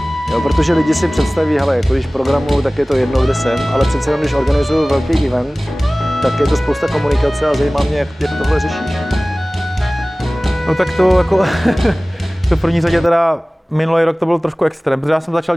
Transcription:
Already playing: fingered electric bass D#2, harmonica B5
0.27 fingered electric bass D#2, snare, ride
0.38 clean electric guitar B2 F#3 A3 D#4
0.51 fingered electric bass E2, muted clean electric guitar stroke, kick, snare, ride
0.72 clean electric guitar B2 F#3 A3 D#4
0.93 fingered electric bass E2, snare, ride
1.06 clean electric guitar B2 F#3 A3 D#4
1.17 fingered electric bass F#2, kick, snare, ride
1.39 muted clean electric guitar stroke
1.59 fingered electric bass F#2, snare, ride
1.83 fingered electric bass E1, kick, snare, ride
2.04 muted clean electric guitar stroke
2.25 fingered electric bass E1, clean electric guitar E3 B3 D4 G#4, snare, ride
2.49 fingered electric bass G#1, muted clean electric guitar stroke, kick, snare, ride
2.91 fingered electric bass G#1, snare, ride
3.03 clean electric guitar E3 B3 D4 G#4
3.14 fingered electric bass A1, harmonica E5, muted clean electric guitar stroke, kick, snare, ride
3.36 clean electric guitar E3 B3 D4 G#4
3.57 fingered electric bass A1, snare, ride
3.69 clean electric guitar E3 B3 D4 G#4
3.81 fingered electric bass B1, kick, snare, ride
3.85 harmonica B4
4.03 harmonica G#4 A#4 C#5, muted clean electric guitar stroke
4.24 fingered electric bass B1, snare, ride
4.30 harmonica B4
4.47 fingered electric bass E1, harmonica D5, kick, snare, ride
4.69 muted clean electric guitar stroke
4.89 fingered electric bass E1, clean electric guitar E3 B3 D4 G#4, snare, ride
5.13 fingered electric bass G#1, muted clean electric guitar stroke, kick, snare, ride
5.55 fingered electric bass G#1, snare, ride
5.67 clean electric guitar E3 B3 D4 G#4
5.79 fingered electric bass A1, muted clean electric guitar stroke, kick, snare, ride
5.84 harmonica E5
6.00 clean electric guitar E3 B3 D4 G#4
6.22 fingered electric bass A1, snare, ride
6.33 clean electric guitar E3 B3 D4 G#4
6.45 fingered electric bass B1, kick, snare, ride
6.50 harmonica B4
6.67 harmonica C#5, muted clean electric guitar stroke
6.88 fingered electric bass A1, snare, ride
6.92 harmonica E4 G#4 B4
7.11 fingered electric bass B1, harmonica G#4 B4 D#5, kick, snare, ride
7.33 muted clean electric guitar stroke
7.54 fingered electric bass B1, clean electric guitar B2 F#3 A3 D#4, snare, ride
7.77 fingered electric bass D#2, muted clean electric guitar stroke, kick, snare, ride
8.20 fingered electric bass D#2, snare, ride
8.24 harmonica F#5
8.31 clean electric guitar B2 F#3 A3 D#4
8.44 fingered electric bass E2, muted clean electric guitar stroke, kick, snare, ride
8.49 harmonica G#5
8.64 clean electric guitar B2 F#3 A3 D#4
8.71 harmonica C#5 D#5 F#5
8.87 fingered electric bass E2, snare, ride
8.94 harmonica C#5 D#5 F#5
8.98 clean electric guitar B2 F#3 A3 D#4
9.11 fingered electric bass F#2, kick, snare, ride
9.15 harmonica G#5
9.31 muted clean electric guitar stroke
9.37 harmonica F#5
9.54 fingered electric bass F#2, snare, ride
9.59 harmonica F#5
9.77 fingered electric bass B1, kick, snare, ride
9.81 harmonica D#5 F5 G#5
9.98 muted clean electric guitar stroke
10.04 harmonica F#5
10.19 fingered electric bass B1, clean electric guitar B2 F#3 A3 D#4, snare, ride
10.25 harmonica B4
10.43 fingered electric bass D#2, kick, snare, ride
10.86 fingered electric bass D#2, snare, ride
10.98 clean electric guitar B2 F#3 A3 D#4
11.10 fingered electric bass E2, kick, snare, ride
11.31 clean electric guitar B2 F#3 A3 D#4
11.53 fingered electric bass E2, snare, ride
11.64 clean electric guitar B2 F#3 A3 D#4
11.77 fingered electric bass F#2, kick, snare, ride
11.98 muted clean electric guitar stroke
12.20 fingered electric bass F#2, snare, ride
12.44 fingered electric bass F#1, kick, snare, ride
12.65 muted clean electric guitar stroke
12.86 fingered electric bass F#1, clean electric guitar F#2 E3 A#3 C#4, snare, ride

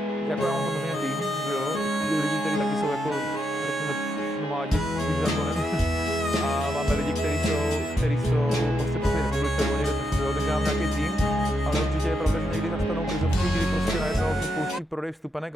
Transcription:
Already playing: twelve-string acoustic guitar G#3 B3 E4 G#4, overdriven electric guitar G#3 B3
0.09 overdriven electric guitar G#4
0.37 twelve-string acoustic guitar C#3 G#3 C#4 D#4 G#4, harmonica C#5
0.64 twelve-string acoustic guitar C#4 D#4 G#4
0.92 twelve-string acoustic guitar G#3 C#4 D#4 G#4, harmonica D#5
1.17 twelve-string acoustic guitar C#4 D#4 G#4, harmonica D#5
1.46 overdriven electric guitar C#4
1.73 overdriven electric guitar G#3, twelve-string acoustic guitar C#4 D#4 G#4, harmonica C#5
2.00 twelve-string acoustic guitar G#3 C#4 D#4 G#4
2.28 overdriven electric guitar G#4
2.54 twelve-string acoustic guitar C#3 G#3 C#4 D#4 G#4, harmonica G#4
2.81 twelve-string acoustic guitar C#4 D#4 G#4, harmonica A4
3.07 twelve-string acoustic guitar G#3 C#4 D#4 G#4
3.11 harmonica B4
3.33 twelve-string acoustic guitar C#4 D#4 G#4, harmonica C#5
3.62 overdriven electric guitar C#4
3.87 overdriven electric guitar G#3, twelve-string acoustic guitar C#4 D#4 G#4
4.17 twelve-string acoustic guitar G#3 C#4 D#4 G#4
4.44 overdriven electric guitar G#4
4.69 overdriven electric guitar E2, upright bass E2, twelve-string acoustic guitar E3 G#3 B3 E4 G#4, kick, closed hi-hat
4.74 harmonica B4
4.97 twelve-string acoustic guitar B3 E4 G#4, harmonica C#5, closed hi-hat
5.24 twelve-string acoustic guitar G#3 B3 E4 G#4, harmonica D#5, snare, closed hi-hat
5.52 twelve-string acoustic guitar B3 E4 G#4, closed hi-hat
5.56 harmonica E5
5.79 upright bass E2, overdriven electric guitar B3, kick, closed hi-hat
6.06 overdriven electric guitar G#3, twelve-string acoustic guitar B3 E4 G#4, closed hi-hat
6.24 harmonica D#5
6.31 twelve-string acoustic guitar G#3 B3 E4 G#4, snare, closed hi-hat
6.61 overdriven electric guitar G#4, harmonica E5, closed hi-hat
6.87 upright bass E2, overdriven electric guitar E2, twelve-string acoustic guitar E3 G#3 B3 E4 G#4, kick, closed hi-hat
7.15 twelve-string acoustic guitar B3 E4 G#4, harmonica E5, closed hi-hat
7.41 twelve-string acoustic guitar G#3 B3 E4 G#4, snare, closed hi-hat
7.66 twelve-string acoustic guitar B3 E4 G#4
7.70 overdriven electric guitar G#4, closed hi-hat
7.97 upright bass B1, overdriven electric guitar B3, kick, closed hi-hat
8.22 upright bass B1, overdriven electric guitar G#3, twelve-string acoustic guitar B3 E4 G#4, closed hi-hat
8.49 twelve-string acoustic guitar G#3 B3 E4 G#4, snare, closed hi-hat
8.77 overdriven electric guitar G#4, closed hi-hat
9.02 upright bass C#2, twelve-string acoustic guitar C#3 G#3 C#4 D#4 G#4, harmonica B4, kick, closed hi-hat
9.31 twelve-string acoustic guitar C#4 D#4 G#4, harmonica C#5, closed hi-hat
9.44 harmonica C#5
9.56 twelve-string acoustic guitar G#3 C#4 D#4 G#4, snare, closed hi-hat
9.84 twelve-string acoustic guitar C#4 D#4 G#4, harmonica D#5, closed hi-hat
10.12 upright bass C#2, overdriven electric guitar C#4, kick, closed hi-hat
10.37 overdriven electric guitar G#3, twelve-string acoustic guitar C#4 D#4 G#4, closed hi-hat
10.65 twelve-string acoustic guitar G#3 C#4 D#4 G#4, snare, closed hi-hat
10.91 overdriven electric guitar G#4, closed hi-hat
11.18 upright bass C#2, twelve-string acoustic guitar C#3 G#3 C#4 D#4 G#4, kick, closed hi-hat
11.45 twelve-string acoustic guitar C#4 D#4 G#4, closed hi-hat
11.72 twelve-string acoustic guitar G#3 C#4 D#4, snare, closed hi-hat
11.77 twelve-string acoustic guitar G#4
12.00 twelve-string acoustic guitar C#4 D#4 G#4, closed hi-hat
12.24 upright bass G#1, overdriven electric guitar C#4, kick, closed hi-hat
12.51 upright bass G#1, overdriven electric guitar G#3, twelve-string acoustic guitar C#4 D#4 G#4, closed hi-hat
12.79 twelve-string acoustic guitar G#3 C#4 D#4 G#4, kick
13.04 overdriven electric guitar G#4, snare
13.21 floor tom
13.31 upright bass F#1, overdriven electric guitar F#2, twelve-string acoustic guitar F#3 C#4 F#4 A4, kick, crash
13.38 harmonica C#5
13.58 overdriven electric guitar F#3, twelve-string acoustic guitar C#4 F#4 A4, closed hi-hat
13.85 twelve-string acoustic guitar F#3 C#4 F#4 A4, overdriven electric guitar A3, snare, closed hi-hat
13.92 harmonica E5
14.12 upright bass F#1, twelve-string acoustic guitar C#4 F#4 A4, kick, closed hi-hat
14.20 harmonica F#5
14.39 overdriven electric guitar F#4, closed hi-hat
14.66 overdriven electric guitar C#4, closed hi-hat
14.72 harmonica C#5

